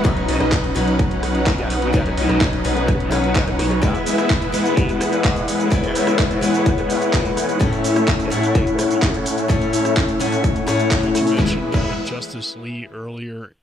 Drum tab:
CC |----------------|----------------|----------------|----------------|
HH |xxoxxxoxxxoxxxox|xxoxxxoxxxoxxxox|xxoxxxoxxxoxxxox|xxoxxxoxxxoxxxox|
SH |----------------|----------------|xxxxxxxxxxxxxxxx|xxxxxxxxxxxxxxxx|
CP |----x-------x---|----x-------x---|----x-------x---|----x-------x---|
SD |---r------r-----|---r------r---r-|---r------r-----|---r----------r-|
BD |o---o---o---o---|o---o---o---o---|o---o---o---o---|o---o---o---o---|

CC |----------------|----------------|---x------------|
HH |xxoxxxoxxxoxxxox|xxoxxxoxxxoxxxoo|----------------|
SH |xxxxxxxxxxxxxxxx|xxxxxxxxxxxxxxxx|----------------|
CP |----x-------x---|----x-------x---|----------------|
SD |---r------r-----|---r------r---r-|o---------------|
BD |o---o---o---o---|o---o---o---o---|o--o------------|